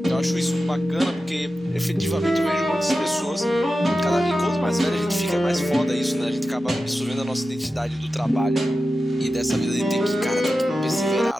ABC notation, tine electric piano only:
X:1
M:4/4
L:1/8
Q:"Swing" 1/4=64
K:Cm
V:1 name="Tine electric piano"
[F,DEB]4 [DG]4 | [F,A,EG]4 [D,B,CA]4 | z [C,B,CG]3 [B,E]4 |]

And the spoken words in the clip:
eu acho isso bacana, porque efetivamente eu vejo muitas pessoas. Cada vez, quanto mais velho a gente fica, mais foda isso, né? A gente acaba absorvendo a nossa identidade do trabalho e dessa vida de ter que, cara, ter que perseverar